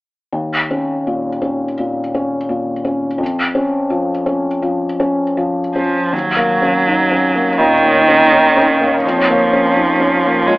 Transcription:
0.32 felt piano D#2
0.71 felt piano C#4
1.07 felt piano A#2
1.42 felt piano C#4
1.79 felt piano A#2
2.14 felt piano C#4
2.49 felt piano A#2
2.85 felt piano C#4
3.18 felt piano F2
3.55 felt piano C#4
3.90 felt piano F3
4.26 felt piano C#4
4.62 felt piano F3
5.00 felt piano C#4
5.37 felt piano F3
5.75 cello F3, felt piano C#4
6.12 felt piano D#2, cello F#3, ambient pad A#3 D#4 C#5
6.36 felt piano A#3
6.62 felt piano C#4
6.87 felt piano D#4
7.11 felt piano C#4
7.35 felt piano A#3
7.58 felt piano A#2, cello D#3
7.84 felt piano A#3
8.08 felt piano C#4
8.32 felt piano D#4
8.56 felt piano C#4
8.81 felt piano A#3
9.02 cello F3, ambient pad F4
9.07 felt piano F2
9.30 felt piano A#3
9.53 felt piano C#4
9.77 felt piano D#4
10.00 felt piano C#4
10.25 felt piano A#3
10.47 felt piano F3, cello G#3

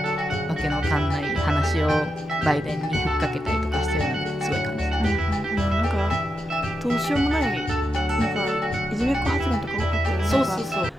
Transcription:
Already playing: steel-string acoustic guitar D3 F#3 D4, fingered electric bass D3
0.04 steel-string acoustic guitar F#4, clean electric guitar A4, shekere
0.18 clean electric guitar F#4, low agogo
0.30 steel-string acoustic guitar C#3, clean electric guitar F#5, shekere
0.56 fingered electric bass B1, steel-string acoustic guitar D3, clean electric guitar F#4, shekere
0.70 clean electric guitar F#5, low agogo
0.83 fingered electric bass E2, steel-string acoustic guitar E3 G4, clean electric guitar G4, shekere
0.96 fingered electric bass E2, clean electric guitar E4, shekere
1.10 fingered electric bass C#3, low agogo, shekere
1.23 clean electric guitar G4
1.36 fingered electric bass E2, steel-string acoustic guitar D4, clean electric guitar E4, shekere
1.50 clean electric guitar E5, shekere
1.62 steel-string acoustic guitar B3 A4, clean electric guitar G4, low agogo, shekere
1.76 clean electric guitar E4
1.89 fingered electric bass E3, steel-string acoustic guitar G4, clean electric guitar G5, low agogo, shekere
2.16 steel-string acoustic guitar G4, shekere
2.30 clean electric guitar E5, low agogo
2.41 steel-string acoustic guitar B2, clean electric guitar G4, shekere
2.68 fingered electric bass E3, steel-string acoustic guitar G4, shekere
2.81 muted clean electric guitar stroke, low agogo
2.93 fingered electric bass D2, steel-string acoustic guitar D3 F#4, clean electric guitar F#5, shekere
3.07 fingered electric bass D2, clean electric guitar A4, shekere
3.20 fingered electric bass B2, clean electric guitar F#4, low agogo, shekere
3.46 fingered electric bass D2, steel-string acoustic guitar A3, clean electric guitar A4, shekere
3.61 shekere
3.73 steel-string acoustic guitar F#3 A4, clean electric guitar F#5, low agogo, shekere
3.88 clean electric guitar A4
3.99 fingered electric bass D3, steel-string acoustic guitar D4, clean electric guitar F#4, low agogo, shekere
4.14 clean electric guitar F#5
4.25 steel-string acoustic guitar F#4, shekere
4.41 clean electric guitar F#4, low agogo
4.52 steel-string acoustic guitar A2, clean electric guitar F#5, shekere
4.78 fingered electric bass D2, steel-string acoustic guitar D4, clean electric guitar F#4, shekere
4.92 clean electric guitar F#5, low agogo
5.03 fingered electric bass E2, steel-string acoustic guitar E3 G4, clean electric guitar G4, shekere
5.18 fingered electric bass E2, clean electric guitar E4, shekere
5.31 fingered electric bass C#3, low agogo, shekere
5.44 clean electric guitar G4
5.57 fingered electric bass E2, steel-string acoustic guitar D4, clean electric guitar E4, shekere
5.72 clean electric guitar E5
5.83 steel-string acoustic guitar B3 A4, clean electric guitar G4, low agogo, shekere
5.98 clean electric guitar E4
6.10 fingered electric bass E3, steel-string acoustic guitar G4, clean electric guitar E5, low agogo, shekere
6.37 steel-string acoustic guitar G4, shekere
6.50 clean electric guitar E5, low agogo
6.62 steel-string acoustic guitar B2, clean electric guitar G4, shekere
6.90 fingered electric bass E3, steel-string acoustic guitar G4, clean electric guitar E5, shekere
7.03 clean electric guitar G4, low agogo, shekere
7.15 fingered electric bass D2, steel-string acoustic guitar D3 F#4, clean electric guitar F#5, shekere
7.29 fingered electric bass D2, clean electric guitar A4, shekere
7.41 fingered electric bass B2, clean electric guitar F#4, low agogo, shekere
7.57 clean electric guitar F#5
7.68 fingered electric bass D2, steel-string acoustic guitar A3, clean electric guitar A4, shekere
7.82 shekere
7.93 steel-string acoustic guitar F#3 F#4, clean electric guitar F#5, low agogo, shekere
8.09 steel-string acoustic guitar A4, clean electric guitar A4
8.20 fingered electric bass D3, steel-string acoustic guitar D4, clean electric guitar F#4, low agogo, shekere
8.36 clean electric guitar F#5
8.46 steel-string acoustic guitar F#4, clean electric guitar A4, shekere
8.62 clean electric guitar F#4, low agogo
8.72 clean electric guitar F#5, muted steel-string acoustic guitar stroke, shekere
8.99 fingered electric bass B1, steel-string acoustic guitar D3, clean electric guitar F#4, shekere
9.14 clean electric guitar F#5, low agogo
9.25 fingered electric bass E2, steel-string acoustic guitar E3 G4, clean electric guitar G4, shekere
9.39 fingered electric bass E2, clean electric guitar E4, shekere
9.51 fingered electric bass C#3, low agogo, shekere
9.67 clean electric guitar G4
9.78 fingered electric bass E2, steel-string acoustic guitar D4, clean electric guitar E4, shekere
9.92 clean electric guitar E5, shekere
10.04 steel-string acoustic guitar B3 A4, clean electric guitar G4, low agogo, shekere
10.19 clean electric guitar E4
10.31 fingered electric bass E3, steel-string acoustic guitar G4, clean electric guitar E5, low agogo, shekere
10.57 steel-string acoustic guitar G4, shekere
10.72 clean electric guitar E5, low agogo
10.83 steel-string acoustic guitar F#3, clean electric guitar G4, shekere

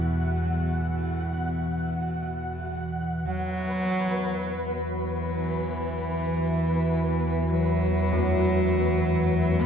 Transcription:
Already playing: synth drone E2 B2, cello E3, ambient pad B3 F#4 E5 F#5, synth texture F#5
3.27 synth drone E2 E3, cello F#3, synth texture B4
5.37 cello E3
7.50 cello F#3
8.12 church bells F#3
9.61 cello B3

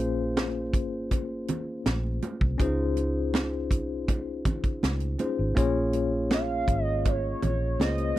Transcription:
Already playing: fingered electric bass A#1, tine electric piano A#3 C#4 F4 G#4 C5
0.37 snare, closed hi-hat, high conga
0.73 fingered electric bass G#1, kick, closed hi-hat
1.11 kick, closed hi-hat, muted conga
1.48 closed hi-hat, muted conga, low conga
1.86 fingered electric bass A#1, snare, closed hi-hat, high conga
2.22 closed hi-hat, high conga
2.41 fingered electric bass C2, kick
2.58 fingered electric bass C#2, tine electric piano C#4 D#4 F4 G#4 C5, kick, closed hi-hat, muted conga
2.97 closed hi-hat, muted conga
3.34 snare, closed hi-hat, high conga
3.71 fingered electric bass C2, kick, closed hi-hat
4.08 kick, closed hi-hat, muted conga
4.45 kick, closed hi-hat, muted conga, low conga
4.64 kick, closed hi-hat
4.83 fingered electric bass C#2, snare, closed hi-hat, high conga
5.00 closed hi-hat
5.19 tine electric piano C#4 D#4 F4 G#4 C5, closed hi-hat, high conga
5.39 fingered electric bass G#1
5.55 fingered electric bass A#1, tine electric piano A#3 C#4 F4 G#4 C#5, kick, closed hi-hat, muted conga
5.93 closed hi-hat, muted conga
6.31 analog synth lead F5, snare, closed hi-hat, high conga
6.68 fingered electric bass G#1, kick, closed hi-hat
6.85 analog synth lead D#5
7.05 analog synth lead C#5, kick, closed hi-hat, muted conga
7.42 fingered electric bass A#1, closed hi-hat, muted conga, low conga
7.79 fingered electric bass C#2, tine electric piano A#3 C#4 F4 G#4 C5, analog synth lead D#5, snare, closed hi-hat, high conga
7.98 closed hi-hat

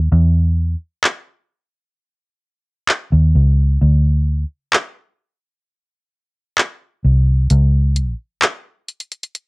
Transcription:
0.12 fingered electric bass E2
1.04 clap
2.89 clap
3.12 fingered electric bass D#2
3.35 fingered electric bass C#2
3.81 fingered electric bass D2
4.73 clap
6.58 clap
7.04 fingered electric bass C2
7.50 fingered electric bass C#2, closed hi-hat
7.96 closed hi-hat
8.42 clap, closed hi-hat
8.88 closed hi-hat
9.00 closed hi-hat
9.12 closed hi-hat
9.23 closed hi-hat
9.35 closed hi-hat

